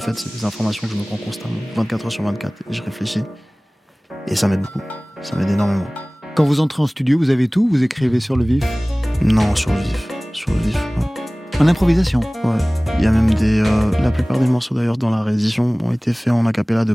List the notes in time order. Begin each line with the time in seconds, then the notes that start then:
0.01 A#3, high agogo, shaker
0.12 F3 G#3 A#3 D4, downlifter
0.54 F3 G#3 A#3 D4
0.91 F3 G#3 A#3 D4
1.18 F3 G#3 A#3 D4
1.60 F3 G#3 A#3 D4
1.97 F3 G#3 A#3 D4
2.24 F3 G#3 A#3 D4
2.66 F3 G#3 A#3 D4
3.04 F3 G#3 A#3 D4
4.10 D#3 F#3 A#3 C#4
4.37 D#3 F#3 A#3 C#4
4.64 high agogo
4.78 D#3 F#3 A#3 C#4
4.90 high agogo, low woodblock
5.16 D#3 F#3 A#3 C#4
5.32 high agogo
5.43 D#3 F#3 A#3 C#4
5.59 high agogo
5.84 D#3 F#3 A#3 C#4
5.96 high agogo, low woodblock
6.22 D#3 F#3 A#3 C#4
6.38 high agogo
7.55 high tom
7.71 high tom
7.97 mid tom
8.08 mid tom
8.35 floor tom
8.50 floor tom
8.61 A#1 F3 G#3 A#3 D4, kick, crash, shaker
8.88 C#4, shaker
9.03 F3 G#3 A#3 D4, cross-stick, shaker
9.14 kick, shaker
9.41 D2 F3 G#3 A#3 D4, kick, cross-stick, clap, open hi-hat, shaker
9.56 cross-stick, shaker
9.67 A#1 F3 G#3 A#3 D4, kick, shaker
9.94 cross-stick, shaker
10.09 F3 G#3 A#3 C#4 D4, cross-stick, shaker
10.21 shaker
10.47 G#1 F3 G#3 A#3 D4, kick, open hi-hat, shaker
10.63 shaker
10.74 A#1 F3 G#3 A#3 D4, kick, shaker
11.01 C#4, shaker
11.16 F3 G#3 A#3 C#4 D4, cross-stick, shaker
11.27 shaker
11.53 A#1 F3 G#3 A#3 D4, kick, cross-stick, clap, open hi-hat, shaker
11.69 cross-stick, shaker
11.80 A#1 C#4, shaker
12.06 kick, cross-stick, shaker
12.22 C#4, cross-stick, shaker
12.33 A#3, shaker
12.59 D#2 F#3 A#3 C#4 D#4, open hi-hat, shaker
12.75 shaker
12.86 F#3 A#3 C#4 D#4, kick, shaker
13.13 C#4, shaker
13.28 F#3 A#3 C#4 D#4, cross-stick, shaker
13.39 kick, shaker
13.66 C#2 F#3 A#3 C#4 D#4, kick, cross-stick, clap, open hi-hat, shaker
13.81 cross-stick, shaker
13.92 D#2 F#3 A#3 C#4 D#4, kick, shaker
14.19 cross-stick, shaker
14.34 F#3 A#3 C#4 D#4, cross-stick, shaker
14.46 shaker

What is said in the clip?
fait, c'est des informations que je me prends constamment, 24 heures sur 24, et je réfléchis. Et ça m'aide beaucoup, ça m'aide énormément. Quand vous entrez en studio, vous avez tout Vous écrivez sur le vif? Non, sur le vif, sur le vif, ouais. En improvisation? Ouais. Il y a même des. euh, la plupart des morceaux d'ailleurs dans la réédition ont été faits en acapella de